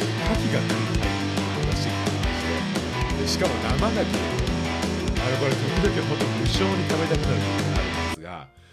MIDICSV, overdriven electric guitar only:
0, 0, Header, 1, 2, 480
1, 0, Start_track
1, 0, Tempo, 344828
1, 1446, Time_signature, 4, 2, 24, 8
1, 11336, End_track
2, 0, Start_track
2, 0, Title_t, "Overdriven electric guitar"
2, 0, Program_c, 0, 29
2, 0, Note_on_c, 0, 45, 82
2, 2, Note_on_c, 0, 52, 85
2, 217, Note_off_c, 0, 45, 0
2, 221, Note_off_c, 0, 52, 0
2, 236, Note_on_c, 0, 45, 84
2, 255, Note_on_c, 0, 52, 102
2, 261, Note_on_c, 0, 57, 117
2, 456, Note_off_c, 0, 45, 0
2, 461, Note_off_c, 0, 52, 0
2, 473, Note_on_c, 0, 45, 73
2, 478, Note_on_c, 0, 52, 93
2, 480, Note_off_c, 0, 57, 0
2, 696, Note_off_c, 0, 45, 0
2, 698, Note_off_c, 0, 52, 0
2, 712, Note_on_c, 0, 45, 61
2, 715, Note_on_c, 0, 52, 78
2, 935, Note_off_c, 0, 45, 0
2, 937, Note_off_c, 0, 52, 0
2, 968, Note_on_c, 0, 45, 89
2, 974, Note_on_c, 0, 52, 91
2, 988, Note_on_c, 0, 57, 88
2, 1175, Note_off_c, 0, 45, 0
2, 1187, Note_off_c, 0, 52, 0
2, 1192, Note_on_c, 0, 45, 75
2, 1203, Note_off_c, 0, 57, 0
2, 1203, Note_on_c, 0, 52, 69
2, 1415, Note_off_c, 0, 45, 0
2, 1421, Note_off_c, 0, 52, 0
2, 1421, Note_on_c, 0, 43, 96
2, 1430, Note_on_c, 0, 50, 94
2, 1437, Note_on_c, 0, 55, 105
2, 1644, Note_off_c, 0, 43, 0
2, 1649, Note_off_c, 0, 50, 0
2, 1661, Note_on_c, 0, 43, 83
2, 1666, Note_on_c, 0, 50, 78
2, 1667, Note_off_c, 0, 55, 0
2, 1889, Note_off_c, 0, 43, 0
2, 1892, Note_off_c, 0, 50, 0
2, 1909, Note_on_c, 0, 43, 95
2, 1916, Note_on_c, 0, 50, 96
2, 1917, Note_on_c, 0, 55, 99
2, 2122, Note_off_c, 0, 43, 0
2, 2135, Note_off_c, 0, 50, 0
2, 2139, Note_on_c, 0, 43, 71
2, 2147, Note_off_c, 0, 55, 0
2, 2152, Note_on_c, 0, 50, 81
2, 2368, Note_off_c, 0, 43, 0
2, 2369, Note_off_c, 0, 50, 0
2, 2386, Note_on_c, 0, 50, 89
2, 2395, Note_on_c, 0, 43, 75
2, 2586, Note_off_c, 0, 43, 0
2, 2599, Note_off_c, 0, 50, 0
2, 2603, Note_on_c, 0, 43, 91
2, 2616, Note_on_c, 0, 50, 91
2, 2629, Note_on_c, 0, 55, 94
2, 2848, Note_off_c, 0, 50, 0
2, 2850, Note_off_c, 0, 43, 0
2, 2863, Note_off_c, 0, 55, 0
2, 2865, Note_on_c, 0, 50, 87
2, 2870, Note_on_c, 0, 43, 65
2, 3091, Note_off_c, 0, 50, 0
2, 3094, Note_off_c, 0, 43, 0
2, 3097, Note_on_c, 0, 52, 78
2, 3105, Note_on_c, 0, 55, 85
2, 3116, Note_on_c, 0, 59, 96
2, 3323, Note_off_c, 0, 52, 0
2, 3338, Note_off_c, 0, 55, 0
2, 3339, Note_on_c, 0, 52, 89
2, 3342, Note_off_c, 0, 59, 0
2, 3354, Note_on_c, 0, 55, 104
2, 3359, Note_on_c, 0, 59, 108
2, 3566, Note_off_c, 0, 52, 0
2, 3572, Note_off_c, 0, 55, 0
2, 3582, Note_on_c, 0, 52, 77
2, 3588, Note_off_c, 0, 59, 0
2, 3589, Note_on_c, 0, 55, 92
2, 3805, Note_off_c, 0, 52, 0
2, 3808, Note_off_c, 0, 55, 0
2, 3822, Note_on_c, 0, 52, 83
2, 3825, Note_on_c, 0, 55, 94
2, 4049, Note_off_c, 0, 52, 0
2, 4051, Note_off_c, 0, 55, 0
2, 4076, Note_on_c, 0, 52, 101
2, 4088, Note_on_c, 0, 59, 104
2, 4091, Note_on_c, 0, 55, 105
2, 4298, Note_off_c, 0, 55, 0
2, 4301, Note_off_c, 0, 52, 0
2, 4312, Note_off_c, 0, 59, 0
2, 4315, Note_on_c, 0, 55, 83
2, 4317, Note_on_c, 0, 52, 83
2, 4536, Note_off_c, 0, 55, 0
2, 4537, Note_off_c, 0, 52, 0
2, 4569, Note_on_c, 0, 55, 80
2, 4571, Note_on_c, 0, 52, 73
2, 4764, Note_off_c, 0, 52, 0
2, 4774, Note_off_c, 0, 55, 0
2, 4781, Note_on_c, 0, 52, 86
2, 4791, Note_on_c, 0, 55, 89
2, 4800, Note_on_c, 0, 59, 97
2, 5019, Note_off_c, 0, 52, 0
2, 5024, Note_off_c, 0, 55, 0
2, 5028, Note_off_c, 0, 59, 0
2, 5048, Note_on_c, 0, 52, 64
2, 5054, Note_on_c, 0, 55, 69
2, 5263, Note_off_c, 0, 52, 0
2, 5266, Note_off_c, 0, 55, 0
2, 5305, Note_on_c, 0, 55, 89
2, 5306, Note_on_c, 0, 52, 83
2, 5511, Note_off_c, 0, 55, 0
2, 5512, Note_off_c, 0, 52, 0
2, 5530, Note_on_c, 0, 52, 70
2, 5535, Note_on_c, 0, 55, 89
2, 5744, Note_off_c, 0, 52, 0
2, 5746, Note_off_c, 0, 55, 0
2, 5778, Note_on_c, 0, 52, 96
2, 5780, Note_on_c, 0, 55, 107
2, 5793, Note_on_c, 0, 59, 93
2, 5997, Note_off_c, 0, 52, 0
2, 5999, Note_off_c, 0, 55, 0
2, 6005, Note_off_c, 0, 59, 0
2, 6025, Note_on_c, 0, 52, 76
2, 6031, Note_on_c, 0, 55, 91
2, 6232, Note_off_c, 0, 52, 0
2, 6234, Note_off_c, 0, 55, 0
2, 6262, Note_on_c, 0, 52, 88
2, 6266, Note_on_c, 0, 55, 80
2, 6454, Note_off_c, 0, 52, 0
2, 6466, Note_off_c, 0, 55, 0
2, 6471, Note_on_c, 0, 52, 92
2, 6483, Note_on_c, 0, 55, 84
2, 6492, Note_on_c, 0, 59, 93
2, 6701, Note_off_c, 0, 52, 0
2, 6710, Note_off_c, 0, 55, 0
2, 6715, Note_off_c, 0, 59, 0
2, 6718, Note_on_c, 0, 52, 79
2, 6725, Note_on_c, 0, 55, 70
2, 6938, Note_off_c, 0, 52, 0
2, 6942, Note_off_c, 0, 55, 0
2, 6962, Note_on_c, 0, 52, 61
2, 6966, Note_on_c, 0, 55, 78
2, 7180, Note_off_c, 0, 52, 0
2, 7183, Note_off_c, 0, 55, 0
2, 7196, Note_on_c, 0, 45, 94
2, 7207, Note_on_c, 0, 52, 105
2, 7216, Note_on_c, 0, 57, 96
2, 7419, Note_off_c, 0, 52, 0
2, 7427, Note_off_c, 0, 45, 0
2, 7435, Note_on_c, 0, 52, 80
2, 7437, Note_off_c, 0, 57, 0
2, 7443, Note_on_c, 0, 45, 70
2, 7657, Note_off_c, 0, 52, 0
2, 7661, Note_off_c, 0, 45, 0
2, 7686, Note_on_c, 0, 52, 84
2, 7690, Note_on_c, 0, 45, 83
2, 7899, Note_off_c, 0, 45, 0
2, 7903, Note_off_c, 0, 52, 0
2, 7916, Note_on_c, 0, 45, 102
2, 7927, Note_on_c, 0, 52, 90
2, 7939, Note_on_c, 0, 57, 107
2, 8127, Note_off_c, 0, 45, 0
2, 8138, Note_off_c, 0, 52, 0
2, 8144, Note_on_c, 0, 45, 75
2, 8155, Note_on_c, 0, 52, 89
2, 8159, Note_off_c, 0, 57, 0
2, 8365, Note_off_c, 0, 45, 0
2, 8368, Note_off_c, 0, 52, 0
2, 8382, Note_on_c, 0, 45, 71
2, 8385, Note_on_c, 0, 52, 80
2, 8604, Note_off_c, 0, 45, 0
2, 8607, Note_off_c, 0, 52, 0
2, 8621, Note_on_c, 0, 45, 82
2, 8624, Note_on_c, 0, 52, 92
2, 8635, Note_on_c, 0, 57, 94
2, 8861, Note_off_c, 0, 45, 0
2, 8862, Note_off_c, 0, 52, 0
2, 8867, Note_off_c, 0, 57, 0
2, 8888, Note_on_c, 0, 52, 73
2, 8889, Note_on_c, 0, 45, 67
2, 9105, Note_off_c, 0, 45, 0
2, 9105, Note_off_c, 0, 52, 0
2, 9126, Note_on_c, 0, 43, 95
2, 9136, Note_on_c, 0, 50, 89
2, 9140, Note_on_c, 0, 55, 102
2, 9353, Note_off_c, 0, 43, 0
2, 9358, Note_off_c, 0, 50, 0
2, 9360, Note_off_c, 0, 55, 0
2, 9367, Note_on_c, 0, 43, 81
2, 9372, Note_on_c, 0, 50, 81
2, 9579, Note_off_c, 0, 43, 0
2, 9587, Note_off_c, 0, 50, 0
2, 9596, Note_on_c, 0, 43, 89
2, 9606, Note_on_c, 0, 50, 101
2, 9613, Note_on_c, 0, 55, 108
2, 9821, Note_off_c, 0, 43, 0
2, 9824, Note_off_c, 0, 50, 0
2, 9837, Note_off_c, 0, 55, 0
2, 9838, Note_on_c, 0, 43, 74
2, 9841, Note_on_c, 0, 50, 92
2, 10045, Note_off_c, 0, 50, 0
2, 10046, Note_off_c, 0, 43, 0
2, 10061, Note_on_c, 0, 50, 92
2, 10063, Note_on_c, 0, 43, 81
2, 10292, Note_off_c, 0, 50, 0
2, 10293, Note_off_c, 0, 43, 0
2, 10309, Note_on_c, 0, 43, 86
2, 10321, Note_on_c, 0, 50, 93
2, 10328, Note_on_c, 0, 55, 102
2, 10543, Note_off_c, 0, 43, 0
2, 10544, Note_off_c, 0, 50, 0
2, 10555, Note_off_c, 0, 55, 0
2, 10560, Note_on_c, 0, 43, 74
2, 10561, Note_on_c, 0, 50, 89
2, 10782, Note_off_c, 0, 43, 0
2, 10782, Note_off_c, 0, 50, 0
2, 10791, Note_on_c, 0, 52, 83
2, 10797, Note_on_c, 0, 55, 81
2, 10807, Note_on_c, 0, 59, 90
2, 11027, Note_off_c, 0, 52, 0
2, 11030, Note_off_c, 0, 55, 0
2, 11035, Note_off_c, 0, 59, 0
2, 11048, Note_on_c, 0, 52, 89
2, 11057, Note_on_c, 0, 55, 94
2, 11066, Note_on_c, 0, 59, 98
2, 11276, Note_off_c, 0, 52, 0
2, 11280, Note_off_c, 0, 55, 0
2, 11285, Note_off_c, 0, 59, 0
2, 11336, End_track
0, 0, End_of_file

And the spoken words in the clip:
牡蠣が食いたいっていう話になりましてでしかも生牡蠣の方ねあのこれ時々ほんと無性に食べたくなる時があるんですが